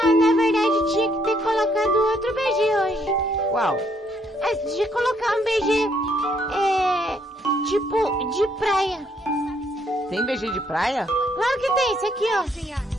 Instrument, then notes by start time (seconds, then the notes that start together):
celesta
0.03 E4 B5
0.33 G4
0.64 D5 D6
0.94 G5
1.24 G4 E6
1.54 D5
1.85 F#4 D6
2.15 A4
2.45 D5 A5
2.76 A4
3.07 G4 G5
3.38 B4 D5
3.70 A4 E5
4.03 A4
4.34 D5
4.66 A4
4.98 A4
5.30 A4 C#5
5.61 D4 A5
5.78 B5
5.92 C#6
6.08 D6
6.23 A4 F#5 E6
6.38 F#6
6.53 E6
6.85 D6
7.45 D4 C#6
8.06 A4 G5 B5
8.66 A5
9.26 D4 A5
9.87 A4 F#5
10.17 F#6
10.47 E6
11.08 B4 D6
11.68 B4 F#5 C#6
12.28 B5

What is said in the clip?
na verdade tinha que ter colocado outro BG hoje. Qual? É, de colocar um BG, é, tipo, de praia. Tem BG de praia? Claro que tem, esse aqui, ó.